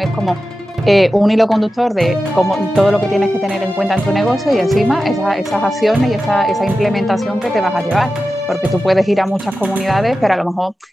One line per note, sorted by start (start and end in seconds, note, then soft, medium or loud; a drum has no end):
0.03 0.12 F4 medium
0.03 darbuka dum medium
0.03 frame drum medium
0.13 0.19 F4 medium
0.20 0.27 F4 medium
0.28 0.35 F4 medium
0.28 darbuka tek medium
0.28 frame drum medium
0.36 0.42 F4 medium
0.43 0.49 F4 soft
0.51 0.57 F4 medium
0.51 darbuka ka soft
0.59 0.65 F4 soft
0.66 0.73 F4 medium
0.66 darbuka ka soft
0.74 0.80 F4 soft
0.74 frame drum medium
0.74 darbuka dum medium
0.83 0.88 F4 medium
0.90 0.95 F4 medium
0.90 darbuka ka soft
1.15 darbuka ka soft
1.40 darbuka ka soft
1.52 darbuka tek medium
1.52 frame drum medium
2.00 2.27 D#4 medium
2.00 2.47 D#5 medium
2.00 2.24 D#5 medium
2.00 riq medium
2.00 darbuka dum medium
2.00 frame drum medium
2.26 2.52 D4 medium
2.26 2.51 D5 medium
2.26 riq soft
2.26 darbuka tek medium
2.26 frame drum medium
2.51 2.75 D#4 medium
2.51 2.75 D#5 medium
2.51 3.02 D#5 medium
2.51 darbuka ka soft
2.62 riq soft
2.62 darbuka ka soft
2.75 3.02 F4 medium
2.75 3.01 F5 medium
2.75 riq medium
2.75 darbuka dum medium
2.75 frame drum medium
2.88 riq soft
3.01 3.52 G4 medium
3.01 3.52 G5 medium
3.01 3.50 G5 medium
3.37 darbuka ka soft
3.49 4.01 F5 medium
3.49 3.96 F5 medium
3.49 riq soft
3.49 darbuka tek medium
3.49 frame drum medium
3.53 4.02 F4 medium
3.86 riq soft
3.97 4.23 D#5 medium
3.97 4.49 D#5 medium
3.97 riq medium
3.97 darbuka dum medium
3.97 frame drum medium
4.03 4.26 D#4 medium
4.22 4.49 F5 medium
4.22 darbuka tek medium
4.22 frame drum medium
4.27 4.50 F4 medium
4.47 4.72 G5 medium
4.47 4.67 G5 medium
4.47 darbuka ka soft
4.52 4.75 G4 medium
4.59 riq soft
4.68 4.73 G5 medium
4.68 riq soft
4.68 darbuka dum medium
4.68 frame drum medium
4.73 5.00 F4 medium
4.73 4.99 F5 medium
4.73 4.98 F5 medium
4.85 riq soft
4.98 5.50 D#4 medium
4.98 5.06 D#5 medium
4.98 5.47 D#5 medium
5.05 5.14 D5 medium
5.12 5.48 D#5 medium
5.33 darbuka ka soft
5.45 5.95 D5 medium
5.45 5.98 D5 medium
5.45 riq soft
5.45 darbuka tek medium
5.45 frame drum medium
5.51 5.94 D4 medium
5.82 riq soft
5.94 6.20 D#5 medium
5.94 6.22 D#5 medium
5.94 riq soft
5.94 darbuka dum loud
5.94 frame drum medium
6.00 6.23 D#4 medium
6.19 6.48 D5 medium
6.19 6.43 D5 medium
6.19 riq soft
6.19 darbuka tek medium
6.19 frame drum medium
6.23 6.47 D4 medium
6.43 6.69 A#4 medium
6.43 6.81 A#4 medium
6.43 darbuka ka soft
6.49 6.71 A#3 medium
6.55 riq soft
6.55 darbuka ka soft
6.67 6.83 A3 medium
6.67 6.93 A4 medium
6.67 riq soft
6.67 darbuka dum medium
6.67 frame drum medium
6.81 6.95 A#3 medium
6.81 6.93 A#4 medium
6.81 riq soft
6.93 7.20 A#3 medium
6.93 7.18 A#4 medium
6.93 7.20 A#4 medium
7.18 7.43 C5 medium
7.18 7.46 C5 medium
7.22 7.45 C4 medium
7.31 darbuka ka soft
7.42 7.80 D4 medium
7.42 7.90 D5 medium
7.42 7.83 D5 medium
7.42 riq soft
7.42 darbuka tek medium
7.42 frame drum medium
7.79 7.93 C4 medium
7.79 7.96 C5 medium
7.79 riq soft
7.91 9.36 D4 medium
7.91 9.35 D5 medium
7.91 9.41 D5 medium
7.91 riq medium
7.91 darbuka dum medium
7.91 frame drum medium
8.03 riq soft
8.15 riq soft
8.15 darbuka tek medium
8.15 frame drum medium
8.40 darbuka ka soft
8.52 darbuka ka soft
8.65 riq medium
8.65 darbuka dum medium
8.65 frame drum medium
8.78 riq soft
8.78 darbuka ka soft
9.04 darbuka ka soft
9.27 riq soft
9.27 darbuka ka soft
9.39 riq medium
9.39 darbuka tek medium
9.39 frame drum medium
9.52 riq medium
9.52 darbuka ka medium
9.63 riq medium
9.63 darbuka tek medium
9.76 riq medium
9.76 darbuka ka medium
9.88 10.36 C4 medium
9.88 10.38 C5 medium
9.88 darbuka dum medium
9.88 frame drum medium
10.01 darbuka ka soft
10.13 darbuka tek medium
10.13 frame drum medium